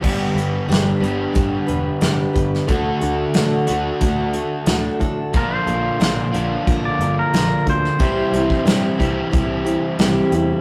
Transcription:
<<
  \new Staff \with { instrumentName = "Pedal steel guitar" } { \time 4/4 \key g \major \tempo 4 = 90 r1 | r1 | bes'16 c''2 d''8 bes'8. c''8~ | c''4. r2 r8 | }
  \new Staff \with { instrumentName = "Tonewheel organ" } { \time 4/4 \key g \major <d' g' b'>1 | <d' fis' a'>1 | <d' f' bes'>1 | <e' g' c''>1 | }
  \new Staff \with { instrumentName = "Steel-string acoustic guitar" } { \time 4/4 \key g \major <g, d g d' g' b'>8 <g d' g' b'>8 <g, d g d' g' b'>8 <g d' g' b'>8 <g d' g' b'>8 <g d' g' b'>8 <g, d g d' g' b'>8 <g d' g' b'>8 | <d a d' fis' a'>8 <d' fis' a'>8 <d a d' fis' a'>8 <d' fis' a'>8 <a d' fis' a'>8 <d' fis' a'>8 <d a d' fis' a'>8 <d' fis' a'>8 | <bes, d f bes d' bes'>8 <f bes d' bes'>8 <bes, d f bes d' bes'>8 <f bes d' bes'>8 <f bes d' bes'>8 <f bes d' bes'>8 <bes, d f bes d' bes'>8 <f bes d' bes'>8 | <c g c' e' g'>8 <c' e' g'>8 <c g c' e' g'>8 <c' e' g'>8 <g c' e' g'>8 <c' e' g'>8 <c g c' e' g'>8 <c' e' g'>8 | }
  \new Staff \with { instrumentName = "Overdriven electric guitar" } { \time 4/4 \key g \major <g, d g b d' g'>4. <g, d g b d' g'>2~ <g, d g b d' g'>8 | <d a d' fis'>4. <d a d' fis'>2~ <d a d' fis'>8 | <bes, d bes d' f'>4. <bes, d bes d' f'>2~ <bes, d bes d' f'>8 | <c e g c' e'>4. <c e g c' e'>2~ <c e g c' e'>8 | }
  \new Staff \with { instrumentName = "Picked electric bass" } { \clef bass \time 4/4 \key g \major g,,8 g,,8 g,,8 g,,8 g,,8 e,,8 g,,8 g,,8 | d,8 d,8 a,8 d,8 d,4 d,8 a,8 | bes,,8 bes,,8 bes,,8 bes,,8 bes,,8 g,,8 bes,,8 d,8 | c,8 c,8 g,8 c,8 c,4 c,8 e,8 | }
  \new DrumStaff \with { instrumentName = "Drums" } \drummode { \time 4/4 <cymc bd>8 hh8 <hh sn>8 hh8 <hh bd>8 hh8 <hh sn>8 <hh bd>16 sn16 | <hh bd>8 hh8 <hh sn>8 hh8 <hh bd>8 hh8 <hh sn>8 <hh bd>8 | <hh bd>8 hh8 <hh sn>8 hh8 <hh bd>8 hh8 <hh sn>8 <hh bd>16 sn16 | <hh bd>8 hh16 bd16 <hh sn>8 <hh bd>8 <hh bd>8 hh8 <hh sn>8 hh8 | }
>>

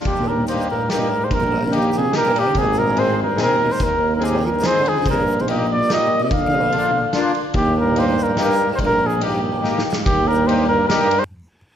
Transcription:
<<
  \new Staff \with { instrumentName = "Flugelhorn" } { \time 3/4 \key ees \major \tempo 4 = 144 g'8 bes'8 c''8 bes'8 bes'8. c''16 | bes'8. bes'16 g'8 aes'8 bes'8 g'8 | aes'8 bes'8 c''8 bes'8 bes'8. c''16 | bes'8. bes'16 g'8 bes'8 c''8 aes'8 |
bes'8. c''16 ees''8 d''8 ees''8. ees''16 | f''2 r4 | g'8 bes'8 c''8 bes'8 bes'8. c''16 | bes'8 aes'8 g'4. r8 |
g'8 bes'8 c''8 bes'8 bes'8. c''16 | }
  \new Staff \with { instrumentName = "Accordion" } { \time 3/4 \key ees \major r4 <bes ees' g'>8 r8 <bes ees' g'>8 r8 | r4 <bes ees' g'>8 r8 <bes ees' g'>8 r8 | r4 <c' ees' aes'>8 r8 <c' ees' aes'>8 r8 | r4 <c' ees' aes'>8 r8 <c' ees' aes'>8 r8 |
r4 <bes ees' g'>8 r8 <bes ees' g'>8 r8 | r4 <bes d' f'>8 r8 <bes d' f'>8 r8 | r4 <bes ees' g'>8 r8 <bes ees' g'>8 r8 | r4 <bes ees' g'>8 r8 <bes ees' g'>8 r8 |
r4 <bes ees' g'>8 r8 <bes ees' g'>8 r8 | }
  \new Staff \with { instrumentName = "Euphonium" } { \clef bass \time 3/4 \key ees \major ees,8 g,8 g,8 g,8 g,8. aes,16 | g,8. g,16 ees,8 f,8 g,8 ees,8 | ees,8 g,8 aes,8 g,8 ees,8. aes,16 | ees,8. g,16 ees,8 g,8 aes,8 f,8 |
g,8. aes,16 bes,8 bes,8 bes,8. c16 | d2 r4 | ees,8 g,8 g,8 g,8 g,8. aes,16 | g,8 f,8 ees,4. r8 |
ees,8 g,8 g,8 g,8 g,8. aes,16 | }
  \new Staff \with { instrumentName = "Tuba" } { \clef bass \time 3/4 \key ees \major ees,2. | bes,,2. | aes,,2. | ees,2. |
bes,,2. | bes,,2. | ees,2. | bes,,2. |
ees,2. | }
  \new DrumStaff \with { instrumentName = "Drums" } \drummode { \time 3/4 <bd cymr>4 cymr4 <cymr sn>4 | <bd cymr>4 cymr4 <cymr sn>8 cymr8 | <bd cymr>4 cymr4 <cymr sn>4 | <bd cymr>4 cymr4 <cymr sn>8 cymr8 |
<bd cymr>4 cymr4 <cymr sn>4 | <bd cymr>4 cymr4 <cymr sn>8 cymr8 | <bd cymr>4 cymr4 <cymr sn>4 | <bd cymr>4 cymr4 \tuplet 3/2 { sn8 sn8 sn8 } |
<bd cymr>4 cymr4 <cymr sn>8 cymr8 | }
>>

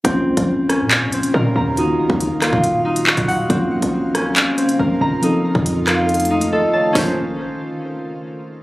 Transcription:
<<
  \new Staff \with { instrumentName = "Harp" } { \time 4/4 \key bes \minor \tempo 4 = 139 c'4. des'4 c'8 bes'8 bes''8 | ees'4. f'4 ees'8 ges'8 ges''8 | c'4. des'4 c'8 bes'8 bes''8 | ees'4. f'4 ees'8 a'8 a''8 |
<des' bes' c''>8 r2. r8 | }
  \new Staff \with { instrumentName = "Synth keys" } { \time 4/4 \key bes \minor << { r1 | r1 | r1 | r2 r8 f''8 ees''8 des''8 |
r1 | } \\ { <bes des' f' c''>1 | <ees ees' f' ges'>1 | <bes des' f' c''>2~ <bes des' f' c''>8 <bes des' f' c''>4. | <f c' ees' a'>1 |
<bes f' c'' des''>8 r2. r8 | } >> }
  \new Staff \with { instrumentName = "Ambient pad" } { \time 4/4 \key bes \minor <des bes f'>1 | <ees ges f''>1 | <des bes f'>1 | <ees a f'>1 |
r1 | }
  \new Staff \with { instrumentName = "808-style bass" } { \clef bass \time 4/4 \key bes \minor bes,,8 des,16 bes,,4 bes,8~ bes,32 bes,,8~ bes,,32 bes,8 ees,8~ | ees,8 ges,,16 ees,8 r8 ees,,4. ees,,8. | bes,,8 c,16 bes,,4~ bes,,16 r4 bes,,8 f,,8~ | f,,16 r8 f,2 a,,16 r4 |
bes,,4 r2. | }
  \new DrumStaff \with { instrumentName = "Drums" } \drummode { \time 4/4 <hh bd>8. <hh bd>16 r8 <hh ss>8 <hc hh>8 hh16 hh16 r4 | hh8. bd16 hh8 <hc hh ss>16 bd16 hh8. hh16 hc16 <hh bd>16 hho8 | <hh bd>8. <hh bd>16 r8 <hh ss>8 <hc hh>8 hh16 hh16 r4 | hh8. bd16 hh8 <hc hh ss>8 hh32 hh32 hh32 hh16. hh16 r4 |
<hho sn>4 r4 r4 r4 | }
>>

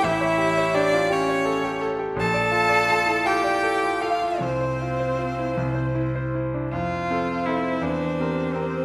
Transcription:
<<
  \new Staff \with { instrumentName = "Violin" } { \time 6/8 \key f \major \tempo 4. = 55 e''4 d''8 cis''4 r8 | a''4. g''4 f''8 | c''2~ c''8 r8 | c''2. | }
  \new Staff \with { instrumentName = "Grand piano" } { \time 6/8 \key f \major a,,16 cis''16 g'16 cis''16 g'16 f'16 g'16 cis''16 a'16 g'16 a'16 g'16 | bes,,16 d''16 f'16 d''16 f'16 e'16 f'16 d''16 a'16 f'16 a'16 f'16 | c,16 c''16 f'16 c''16 f'16 e'16 c,16 c''16 e'16 c''16 e'16 d'16 | f,8 <c' f' a'>8 <c' f' a'>8 e,8 <c' g' bes'>8 <c' g' bes'>8 | }
  \new Staff \with { instrumentName = "Cello" } { \time 6/8 \key f \major e'4 d'8 cis'4 r8 | a'4. g'4 f'8 | c'2~ c'8 r8 | f'4 e'8 d'4 c'8 | }
>>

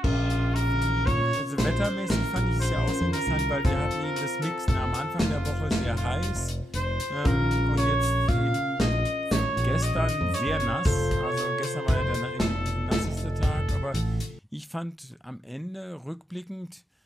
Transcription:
<<
  \new Staff \with { instrumentName = "Trumpet" } { \time 7/4 \key bes \minor \tempo 4 = 117 f'4 bes'4 des''4 c''4 bes'4 c''4 bes'4 | a'8. bes'8. a'8 a'4 f'4 f'8 f'4 r8 c''4 | bes'4 des''4 f''4 ees''4 des''4 ees''4 des''4 | c''8. des''8. c''8 c''4 a'4 a'8 a'2 r8 | }
  \new Staff \with { instrumentName = "Tine electric piano" } { \time 7/4 \key bes \minor <des' f' bes'>1~ <des' f' bes'>4. <des' f' bes'>4. | <c' f' c''>1.~ <c' f' c''>4 | <des' f' bes'>1.~ <des' f' bes'>4 | <c f' a'>1.~ <c f' a'>4 | }
  \new Staff \with { instrumentName = "Fingered electric bass" } { \clef bass \time 7/4 \key bes \minor bes,,2 bes,8 r8 bes,,8 r8 a,,16 r16 bes,,8. bes,,16 r16 f,16 r16 c,8 r16 | f,,8 r4. f,,8 r8 f,,4 f,,16 f,,4 f,,8 r16 f,,8 r8 | bes,,2 bes,8 r8 bes,,8 r8 a,,16 r16 bes,,8. bes,,16 r16 f,16 r16 ges,,8 r16 | f,,8 r4. f,,8 r8 f,,4 f,,16 f,,4 f,,8 r16 a,,8 r8 | }
  \new DrumStaff \with { instrumentName = "Drums" } \drummode { \time 7/4 <cymc bd>8 hh8 hh8 hh8 <hh bd>8 hh8 <hh sn>8 hh8 <hh sn>8 hh8 hh8 <hh sn>8 hh8 hh8 | <hh bd>8 hh8 hh8 hh8 <hh bd>8 hh8 <hh sn>8 hh8 <hh sn>8 hh8 hh8 hh8 hh8 hh8 | <hh bd>8 hh8 <hh sn>8 hh8 <hh bd>8 hh8 <hh sn>8 hh8 <hh sn>8 hh8 hh8 hh8 hh8 hh8 | <hh bd>8 <hh bd>8 hh8 hh8 <hh bd>8 hh8 <hh sn>8 hh8 <hh sn>8 hh8 <hh bd>8 <hh bd>8 hh8 hh8 | }
>>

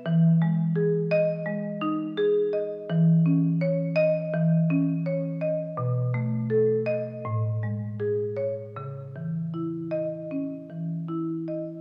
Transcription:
\new Staff \with { instrumentName = "Marimba" } { \time 4/4 \key cis \minor \tempo 4 = 82 << { r4. dis''4 r4. | r4. dis''4 r4. | r4. dis''8 r4. cis''8 | r4. dis''4 r4. | } \\ { e8 gis8 gis'4 gis8 dis'8 gis'8 dis''8 | e8 cis'8 cis''4 e8 cis'8 cis''8 dis''8 | b,8 a8 a'4 a,8 gis8 gis'4 | cis8 e8 e'4 cis'8 e8 e'8 dis''8 | } >> }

